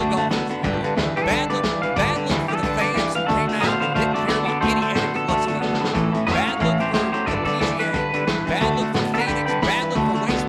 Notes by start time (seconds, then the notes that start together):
Already playing: D3 A3 D4 F#4 A4
0.15 F#2 D3 A3 D4 F#4 A4, closed hi-hat
0.29 C2 D3 A3 B3 D4 F#4 A4, snare, closed hi-hat
0.49 F#1 D3 B3 D4 F#4 A4, closed hi-hat
0.63 G1 G2 D3 G3 D4 G4 B4, kick, closed hi-hat
0.82 G2 D3 D4 G4 B4, muted upright bass stroke, closed hi-hat
0.96 D2 G2 E3 G3 D4 G4 B4, snare, closed hi-hat
1.15 G2 E3 D4 G4 A4 B4, muted upright bass stroke, closed hi-hat
1.30 B1 G2 D3 G3 D4 G4 B4, kick, closed hi-hat
1.50 B1 G2 D3 D4 G4 B4 D5, closed hi-hat
1.63 E1 G2 E3 G3 D4 G4 B4, kick, snare, closed hi-hat
1.82 B1 G2 E3 D4 G4 B4 F5, closed hi-hat
1.96 G1 G2 D3 G3 D4 G4 B4 D5, kick, closed hi-hat
2.15 G2 D3 D4 G4 B4, muted upright bass stroke, closed hi-hat
2.28 D2 G2 E3 G3 D4 G4 B4, snare, closed hi-hat
2.48 G2 E3 D4 G4 A4 B4, muted upright bass stroke, closed hi-hat
2.62 B1 G2 D3 G3 D4 G4 B4, kick, closed hi-hat
2.81 B1 G2 D3 D4 G4 B4 D5, closed hi-hat
2.94 G2 E3 G3 D4 G4 B4, kick, snare, closed hi-hat
3.15 B1 G2 E3 D4 G4 B4 F5, closed hi-hat
3.26 D2 D3 A3 D4 F#4 A4, kick, closed hi-hat
3.48 D3 A3 D4 F#4 A4, muted upright bass stroke, closed hi-hat
3.60 A2 D3 A3 B3 D4 F#4 C5 F5, snare, closed hi-hat
3.65 A4
3.80 D3 B3 D4 F#4 A4 C5 F5, muted upright bass stroke, closed hi-hat
3.94 F#2 D3 A3 D4 F#4 A4 C5 F5, kick, closed hi-hat
4.13 F#2 D3 A3 D4 F#4 A4 D5, closed hi-hat
4.26 D3 A3 B3 D4 F#4 A4 D5, kick, snare, closed hi-hat
4.45 F#2 D3 B3 A4 D5, closed hi-hat
4.49 D4 F#4
4.60 D2 D3 A3 D4 F#4 A4 C5, kick, closed hi-hat
4.81 D3 A3 D4 F#4 A4 C5, muted upright bass stroke, closed hi-hat
4.94 A2 D3 A3 B3 D4 F#4 A4 C5, snare, closed hi-hat
5.14 D3 B3 D4 F#4 A4, muted upright bass stroke, closed hi-hat
5.28 D3 A3 D4 F#4 A4, kick, closed hi-hat
5.47 F#2 D3 A3 F#4 A4, closed hi-hat
5.51 D4
5.60 C2 D3 A3 B3 D4 F#4 A4, snare
5.74 snare
5.80 G#1 D3 B3 D4 F#4 A4
5.84 snare
5.93 A1 A2 E3 A3 C#4 E4 A4, kick, closed hi-hat
6.12 A2 E3 A3 C#4 E4 A4, muted upright bass stroke, closed hi-hat
6.26 E2 A2 F#3 A3 C#4 E4 A4 C#5 F5, snare, closed hi-hat
6.46 A2 F#3 A3 C#4 E4 A4 C#5 F5, muted upright bass stroke, closed hi-hat
6.59 A2 E3 A3 C#4 E4 A4 C#5 F5, kick, closed hi-hat
6.79 C#2 A2 E3 A3 C#4 E4 G4 A4 C5, closed hi-hat
6.93 G1 A2 F#3 A3 C#4 E4 G4 A4 C5, kick, snare, closed hi-hat
7.12 C#2 A2 F#3 A3 C#4 E4 G4 A4 C5, closed hi-hat
7.25 G1 G2 D3 G3 D4 G4 A4 B4 D5, kick, closed hi-hat
7.45 G2 D3 G4 A4 B4 D5, muted upright bass stroke, closed hi-hat
7.49 D4
7.59 D2 G2 E3 G3 D4 G4 A4 B4 D5, snare, closed hi-hat
7.79 G2 E3 D4 G4 B4, muted upright bass stroke, closed hi-hat
7.93 G2 D3 G3 D4 G4 B4, kick, closed hi-hat
8.13 B1 G2 D3 D4 G4 B4, closed hi-hat
8.26 E1 G2 E3 G3 D4 G4 B4, kick, snare, closed hi-hat
8.46 B1 G2 E3 D4 G4 B4, closed hi-hat
8.60 D2 D3 A3 D4 F#4 A4, kick, closed hi-hat
8.79 D3 A3 D4 F#4 A4, muted upright bass stroke, closed hi-hat
8.94 A2 D3 A3 B3 D4 F#4 A4, snare, closed hi-hat
9.13 D3 B3 D4 F#4 A4 F#5 B5, muted upright bass stroke, closed hi-hat
9.27 G1 G2 D3 G3 D4 G4 B4 G5 B5, kick, closed hi-hat
9.46 B1 G2 D3 G4 B4 G5 B5, closed hi-hat
9.50 D4
9.61 E1 G2 E3 G3 D4 G4 B4 B5, kick, snare, closed hi-hat
9.80 B1 G2 E3 D4 G4 B4, closed hi-hat
9.95 D2 D3 A3 D4 F#4 A4, kick, closed hi-hat
10.13 D3 A3 D4 F#4 A4, muted upright bass stroke, closed hi-hat
10.26 B1 D3 A3 B3 D4 F#4 A4, snare, closed hi-hat